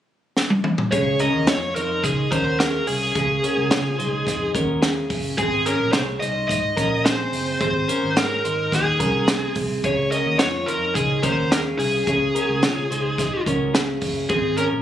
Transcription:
0.37 snare
0.50 high tom
0.64 mid tom
0.78 floor tom
0.91 fingered electric bass C#2, clean electric guitar C#4 G#4, lead electric guitar C#5, kick, closed hi-hat
1.19 clean electric guitar C#4 A#4, lead electric guitar D#5, closed hi-hat
1.34 fingered electric bass D#2
1.47 fingered electric bass F2, clean electric guitar F4 C#5, lead electric guitar C#5, snare, closed hi-hat
1.75 fingered electric bass F2, clean electric guitar D#4 C5, lead electric guitar A#4, closed hi-hat
2.03 fingered electric bass C#3, lead electric guitar G#4, kick, closed hi-hat
2.31 fingered electric bass D#2, clean electric guitar C#4 A#4, lead electric guitar C5, kick, closed hi-hat
2.60 clean electric guitar C#4 G#4, lead electric guitar A#4, snare, closed hi-hat
2.87 fingered electric bass C2, lead electric guitar G#4, open hi-hat
3.15 fingered electric bass C#2, clean electric guitar C#4 G#4, kick, closed hi-hat
3.43 clean electric guitar C#4 A#4, closed hi-hat
3.57 fingered electric bass C#2
3.71 fingered electric bass C#3, clean electric guitar F4 C#5, snare, closed hi-hat
3.99 fingered electric bass C#2, clean electric guitar D#4 C5, closed hi-hat
4.27 fingered electric bass F2, kick, snare, closed hi-hat
4.55 fingered electric bass D#2, clean electric guitar C#4 A#4, kick, closed hi-hat
4.82 clean electric guitar C#4 G#4, snare, closed hi-hat
5.10 fingered electric bass F#1, kick, open hi-hat
5.38 fingered electric bass G#1, clean electric guitar C4 G#4, lead electric guitar G#4, kick, closed hi-hat
5.66 clean electric guitar C#4 A#4, lead electric guitar A#4, closed hi-hat
5.80 fingered electric bass A#1
5.92 fingered electric bass C2, clean electric guitar G#4 C#5, lead electric guitar C5, snare, closed hi-hat
6.20 fingered electric bass C2, clean electric guitar D#4 C5, lead electric guitar D#5, closed hi-hat
6.48 fingered electric bass G#2, lead electric guitar D#5, kick, closed hi-hat
6.77 fingered electric bass A#1, clean electric guitar C#4 A#4, kick, closed hi-hat
7.05 clean electric guitar C4 G#4, lead electric guitar C5, snare, closed hi-hat
7.33 fingered electric bass F#1, open hi-hat
7.61 fingered electric bass G#1, clean electric guitar C4 G#4, lead electric guitar C5, kick, closed hi-hat
7.88 clean electric guitar C#4 A#4, closed hi-hat
8.03 fingered electric bass G#1
8.17 fingered electric bass G#2, clean electric guitar G#4 C#5, lead electric guitar A#4, snare, closed hi-hat
8.44 fingered electric bass G#1, clean electric guitar D#4 C5, closed hi-hat
8.72 fingered electric bass D#2, lead electric guitar G#4, kick, snare, closed hi-hat
9.00 fingered electric bass C2, clean electric guitar C#4 A#4, kick, closed hi-hat
9.28 clean electric guitar C4 G#4, snare, closed hi-hat
9.55 fingered electric bass C2, kick, open hi-hat
9.84 fingered electric bass C#2, clean electric guitar C#4 G#4, lead electric guitar C#5, kick, closed hi-hat
10.11 clean electric guitar C#4 A#4, lead electric guitar D#5, closed hi-hat
10.26 fingered electric bass D#2
10.39 fingered electric bass F2, clean electric guitar F4 C#5, lead electric guitar C#5, snare, closed hi-hat
10.66 fingered electric bass F2, clean electric guitar D#4 C5, lead electric guitar A#4, closed hi-hat
10.95 fingered electric bass C#3, lead electric guitar G#4, kick, closed hi-hat
11.22 fingered electric bass D#2, clean electric guitar C#4 A#4, lead electric guitar C5, kick, closed hi-hat
11.51 clean electric guitar C#4 G#4, lead electric guitar A#4, snare, closed hi-hat
11.79 fingered electric bass C2, lead electric guitar G#4, open hi-hat
12.07 fingered electric bass C#2, clean electric guitar C#4 G#4, kick, closed hi-hat
12.35 clean electric guitar C#4 A#4, closed hi-hat
12.49 fingered electric bass C#2
12.63 fingered electric bass C#3, clean electric guitar F4 C#5, snare, closed hi-hat
12.91 fingered electric bass C#2, clean electric guitar D#4 C5, closed hi-hat
13.18 kick, snare, closed hi-hat
13.46 fingered electric bass C#2, clean electric guitar C#4 A#4, kick, closed hi-hat
13.74 clean electric guitar C#4 G#4, snare, closed hi-hat
14.01 fingered electric bass F#1, kick, open hi-hat
14.29 fingered electric bass G#1, clean electric guitar C4 G#4, lead electric guitar G#4, kick, closed hi-hat
14.57 clean electric guitar C#4 A#4, lead electric guitar A#4, closed hi-hat
14.72 fingered electric bass A#1

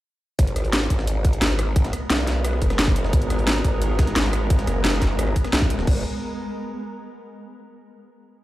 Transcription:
0.39 wobble bass G#1, synth drone G#3 B3 A#4, kick, closed hi-hat
0.47 closed hi-hat
0.56 cross-stick, closed hi-hat
0.65 closed hi-hat
0.73 snare, closed hi-hat
0.90 wobble bass G#1, kick, closed hi-hat
0.99 snare
1.07 closed hi-hat
1.25 kick, closed hi-hat
1.33 closed hi-hat
1.42 wobble bass G#1, snare, closed hi-hat
1.50 snare
1.59 cross-stick, closed hi-hat
1.76 kick, closed hi-hat
1.84 snare, closed hi-hat
1.93 cross-stick, closed hi-hat
2.10 wobble bass B1, snare, closed hi-hat
2.19 snare
2.27 snare, closed hi-hat
2.44 cross-stick, closed hi-hat
2.53 cross-stick
2.62 wobble bass F#1, kick, closed hi-hat
2.70 cross-stick, snare, closed hi-hat
2.79 snare, closed hi-hat, open hi-hat
2.87 kick, snare
2.96 closed hi-hat
3.05 snare
3.13 wobble bass G#1, kick, closed hi-hat
3.22 closed hi-hat
3.30 cross-stick, closed hi-hat
3.39 closed hi-hat
3.47 snare, closed hi-hat
3.64 wobble bass G#1, kick, closed hi-hat
3.82 closed hi-hat
3.99 kick, snare, closed hi-hat
4.07 snare, closed hi-hat
4.16 wobble bass G#1, snare, closed hi-hat
4.25 snare
4.33 cross-stick, closed hi-hat
4.50 kick, closed hi-hat
4.59 snare, closed hi-hat
4.67 wobble bass F#1, cross-stick, closed hi-hat
4.85 snare, closed hi-hat
4.93 snare
5.02 kick, snare, closed hi-hat
5.19 wobble bass G#1, cross-stick, closed hi-hat
5.27 cross-stick
5.36 kick, closed hi-hat
5.44 cross-stick, snare, closed hi-hat
5.53 wobble bass B1, snare, closed hi-hat, open hi-hat
5.62 kick, snare
5.70 closed hi-hat
5.79 snare
5.87 wobble bass G#1, kick, crash

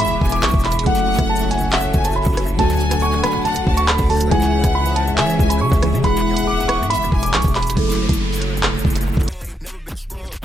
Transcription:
Already playing: synth keys B2 E3 G#3 E4 G#4, string section B3 E4 G#4 E5
0.00 violin section E5, grand piano B5
0.05 808-style bass E1
0.21 808-style bass E1, violin section G#5, kick
0.32 grand piano D6, closed hi-hat
0.43 808-style bass B1, grand piano C#6, clap, closed hi-hat
0.54 808-style bass E1, kick
0.65 grand piano B5, clap, closed hi-hat
0.72 closed hi-hat
0.79 closed hi-hat
0.84 808-style bass F#1, synth keys C#3 F#3 A3 E4 A4, string section C#4 F#4 A4, violin section F#5, grand piano F#5, kick, closed hi-hat
1.19 808-style bass F#1, kick, cross-stick, closed hi-hat
1.29 grand piano A5
1.51 grand piano G#5, closed hi-hat
1.72 violin section E5, grand piano F#5, clap, closed hi-hat
1.94 808-style bass F#1, violin section G#5, kick
2.04 grand piano A5, closed hi-hat
2.16 grand piano B5
2.26 808-style bass F#1, kick
2.37 cross-stick, closed hi-hat
2.57 808-style bass D2, synth keys D3 F#3 A3 F#4 A4, string section D4 F#5, violin section G#5, grand piano A5, kick, closed hi-hat
2.91 cross-stick, closed hi-hat
3.02 grand piano C#6
3.23 grand piano B5, cross-stick, closed hi-hat
3.45 violin section F#5, grand piano A5, closed hi-hat
3.56 closed hi-hat
3.67 808-style bass D2, violin section A5, kick
3.77 grand piano C#6, closed hi-hat
3.88 grand piano B5, clap, closed hi-hat
3.99 808-style bass D2, kick
4.09 synth keys D3 F#3 A3 F#4 A4, grand piano A5, open hi-hat
4.21 closed hi-hat
4.30 808-style bass C#2, synth keys C#3 E3 G#3 E4 G#4, string section C#4 E4 G#4 E5, violin section F#5, grand piano G#5, kick, closed hi-hat
4.64 808-style bass C#2, kick, cross-stick, closed hi-hat
4.75 grand piano B5
4.96 grand piano A5, closed hi-hat
5.18 808-style bass E3, violin section E5, grand piano G#5, clap, closed hi-hat
5.39 808-style bass C#2, violin section G#5, kick
5.50 grand piano B5, closed hi-hat
5.61 808-style bass C#3, grand piano C#6
5.72 808-style bass C#2, kick
5.82 synth keys C#3 E3 G#3 E4 G#4, cross-stick, closed hi-hat
5.93 808-style bass C#3
6.02 808-style bass E1, synth keys B2 E3 G#3 E4 G#4, string section B3 E5, violin section F#5, grand piano B5, kick, closed hi-hat
6.37 closed hi-hat
6.47 grand piano D6
6.68 grand piano C#6, cross-stick, closed hi-hat
6.80 808-style bass G#2
6.90 violin section E5, grand piano B5, closed hi-hat
6.96 808-style bass E1
7.12 808-style bass E1, violin section G#5, kick
7.23 grand piano D6, closed hi-hat
7.33 808-style bass B1, grand piano C#6, clap, closed hi-hat
7.44 808-style bass E1, kick
7.55 grand piano B5, clap, closed hi-hat
7.62 closed hi-hat
7.70 closed hi-hat
7.75 808-style bass F#1, synth keys C#3 F#3 A3 E4 A4, kick, closed hi-hat, downlifter
8.09 808-style bass F#1, kick, closed hi-hat
8.42 closed hi-hat
8.63 clap, closed hi-hat
8.85 808-style bass F#1, kick
8.95 closed hi-hat
9.17 808-style bass F#1, kick

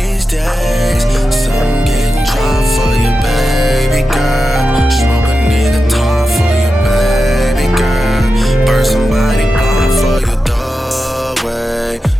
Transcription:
0.59 harpsichord D4 F4 A#4
0.64 cello A#2, harpsichord A#2, violin D5
1.07 harpsichord C3, cello C3
1.30 violin D#5
1.51 cello D3, harpsichord D3, violin F5
1.94 harpsichord A#2, cello A#2
2.17 violin G5
2.33 cello C3, harpsichord C4 D#4 A4, flute A4
2.38 harpsichord C3, violin A5
2.81 cello A#2, harpsichord A#2
3.04 violin G5
3.24 cello D3, harpsichord D3, flute C5, violin F5
3.69 cello C3, harpsichord C3
3.91 violin D#5
4.07 harpsichord A#3 F4 A#4, violin F5
4.12 cello D3, harpsichord D3, flute A#4
4.55 cello C3, harpsichord C3, violin G5
4.98 harpsichord A#2, cello A#2, flute D4, violin F5
5.41 harpsichord A2, cello A2
5.64 violin D#5
5.85 harpsichord A#2, cello A#2, flute F4, violin D5
6.28 cello A2, harpsichord A2, violin F5
6.50 violin D#5
6.71 harpsichord G2, cello G2, flute G4, violin D5
7.15 harpsichord D#2, cello D#2
7.37 violin C5
7.54 harpsichord C4 F4 A4, flute F4, violin A4
7.58 harpsichord F2, cello F2
8.02 harpsichord A2, cello A2
8.23 violin A#4
8.43 cello C3, harpsichord C3, flute A4, violin C5
8.87 cello A2, harpsichord A2
9.10 violin D5
9.27 cello G2, harpsichord A#3 E4 A#4, flute G4, violin E5
9.31 harpsichord G2
9.74 cello F2, harpsichord F2
9.97 violin D5

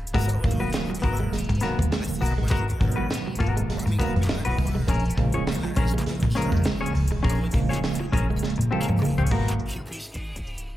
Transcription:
0.14 fingered electric bass G#1, clean electric guitar G#3 B3 F#4 A#4, kick, closed hi-hat
0.44 fingered electric bass G#1, tine electric piano B2 D#3 F#3 A#3, muted clean electric guitar stroke, kick, closed hi-hat, muted conga
0.60 clean electric guitar F#3 B3 F#4 B4, high conga
0.74 snare, closed hi-hat
0.90 clean electric guitar F#3, muted clean electric guitar stroke, high conga
1.02 fingered electric bass G#1, tine electric piano F#3 A#3, clean electric guitar B3 F#4 A#4, muted clean electric guitar stroke, kick, closed hi-hat, muted conga, high conga, low conga
1.19 tine electric piano B2 D#3 F#3 A#3, clean electric guitar G#3, muted clean electric guitar stroke
1.32 clean electric guitar G#3, muted fingered electric bass stroke, snare, closed hi-hat, muted conga
1.49 fingered electric bass G#2, muted clean electric guitar stroke, kick, closed hi-hat
1.61 tine electric piano B2 D#3 F#3 A#3, clean electric guitar B3 F#4 A#4, snare, closed hi-hat, muted conga, high conga
1.78 fingered electric bass D#2, clean electric guitar B3, kick, closed hi-hat, high conga
1.91 clean electric guitar G#3, muted clean electric guitar stroke, snare, closed hi-hat, high conga
2.09 tine electric piano B2 D#3 F#3 A#3, muted clean electric guitar stroke
2.21 fingered electric bass B1, clean electric guitar B3 F#4 A#4, open hi-hat
2.37 fingered electric bass A1, clean electric guitar G#3, muted clean electric guitar stroke, low conga
2.50 fingered electric bass G#1, clean electric guitar G#3 B3 F#4 A#4, kick, closed hi-hat
2.80 fingered electric bass G#1, tine electric piano B2 D#3 F#3 B3, muted clean electric guitar stroke, kick, closed hi-hat
2.96 clean electric guitar F#3 B3 F#4 B4, high conga
3.10 snare, closed hi-hat, muted conga
3.26 clean electric guitar F#3, muted clean electric guitar stroke, high conga
3.39 fingered electric bass G#1, tine electric piano F#3 A#3, clean electric guitar B3 F#4 A#4, muted clean electric guitar stroke, kick, closed hi-hat, muted conga, high conga, low conga
3.56 tine electric piano B2 D#3 F#3 A#3, clean electric guitar G#3, muted clean electric guitar stroke
3.70 clean electric guitar G#3, muted fingered electric bass stroke, snare, closed hi-hat
3.86 fingered electric bass G#2, muted clean electric guitar stroke, closed hi-hat
3.99 tine electric piano B2 D#3 F#3 A#3, clean electric guitar B3 F#4 A#4, kick, snare, closed hi-hat, muted conga, high conga
4.16 fingered electric bass F#2, clean electric guitar B3, muted clean electric guitar stroke, closed hi-hat, high conga
4.28 clean electric guitar G#3, muted clean electric guitar stroke, snare, closed hi-hat, high conga
4.45 fingered electric bass B1, tine electric piano B2 D#3 F#3 A#3, clean electric guitar B3 F#4 B4, muted clean electric guitar stroke
4.58 fingered electric bass C2, muted clean electric guitar stroke, kick, open hi-hat
4.75 fingered electric bass B1, clean electric guitar G#3, muted clean electric guitar stroke, low conga
4.88 fingered electric bass A#1, clean electric guitar A#3 C#4 G#4 A#4, kick, closed hi-hat, muted conga
5.17 fingered electric bass A#1, tine electric piano C#3 F3 G#3 A#3, muted clean electric guitar stroke, kick, closed hi-hat
5.34 clean electric guitar F3 C#4 G#4 C#5, high conga
5.46 snare, closed hi-hat, muted conga
5.63 clean electric guitar F3, muted clean electric guitar stroke, high conga
5.76 fingered electric bass A#1, clean electric guitar C#4 G#4 A#4, muted clean electric guitar stroke, kick, closed hi-hat, muted conga, high conga, low conga
5.94 tine electric piano C#3 F3 G#3 A#3, clean electric guitar G#3
6.06 clean electric guitar G#3, muted fingered electric bass stroke, snare, closed hi-hat
6.23 fingered electric bass A#2, muted clean electric guitar stroke, kick, closed hi-hat
6.35 tine electric piano C#3 F3 G#3 A#3, clean electric guitar C#4 G#4 A#4, snare, closed hi-hat, muted conga, high conga
6.52 fingered electric bass F2, clean electric guitar A#3, muted clean electric guitar stroke, kick, closed hi-hat, high conga
6.65 clean electric guitar G#3, muted clean electric guitar stroke, snare, closed hi-hat, muted conga, high conga
6.81 tine electric piano C#3 F3 G#3 A#3, clean electric guitar C#4 G#4 C#5, muted clean electric guitar stroke
6.94 fingered electric bass C#2, muted clean electric guitar stroke, open hi-hat, muted conga
7.11 fingered electric bass B1, tine electric piano G#3 A#3, clean electric guitar G#3, muted clean electric guitar stroke, low conga
7.23 fingered electric bass A#1, clean electric guitar A#3 C#4 G#4 A#4, kick, closed hi-hat
7.53 fingered electric bass A#1, tine electric piano C#3 F3 G#3 A#3, muted clean electric guitar stroke, kick, closed hi-hat, muted conga
7.69 clean electric guitar F3 C#4 G#4 C#5, high conga
7.83 snare, closed hi-hat, muted conga
7.99 clean electric guitar F3, muted clean electric guitar stroke, high conga
8.12 fingered electric bass A#1, clean electric guitar C#4 G#4 A#4, muted clean electric guitar stroke, kick, closed hi-hat, high conga, low conga
8.28 tine electric piano C#3 F3 G#3 A#3, clean electric guitar G#3, muted clean electric guitar stroke
8.42 clean electric guitar G#3, muted fingered electric bass stroke, snare, muted conga
8.58 fingered electric bass A#2, muted clean electric guitar stroke
8.71 tine electric piano C#3 F3 G#3 A#3, clean electric guitar C#4 G#4 A#4, high tom, high conga
8.88 fingered electric bass G#2, clean electric guitar A#3, muted clean electric guitar stroke, high tom, high conga
9.02 tine electric piano F3 A#3, clean electric guitar G#3, muted clean electric guitar stroke, mid tom, high conga
9.18 fingered electric bass C#2, clean electric guitar C#4 G#4 C#5, muted clean electric guitar stroke, mid tom
9.31 fingered electric bass G#1, tine electric piano B2 D#3 F#3 A#3, clean electric guitar G#3 B3 F#4 A#4, kick, crash, high conga

